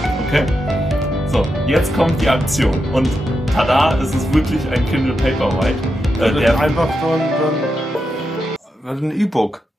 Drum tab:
SD |----------------|----o-------o---|----------------|----o-------o---|
T2 |------------o---|---o--o-----o-o-|------------o---|---o--o-----o-o-|
FT |o--o--o--o---o--|o--o--o--o---o--|o--o--o--o---o--|o--o--o--o---o--|
BD |o---o---o---o---|o---o---o---o---|o---o---o---o---|o---o---o---o---|

SD |----------------|
T2 |----------------|
FT |----------------|
BD |----------------|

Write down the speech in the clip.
Okay? So, jetzt kommt die Aktion und tada, es ist wirklich ein Kindle Paperwhite. Das Äh, ist der einfach so ein, so ein, das ist ein E-Book.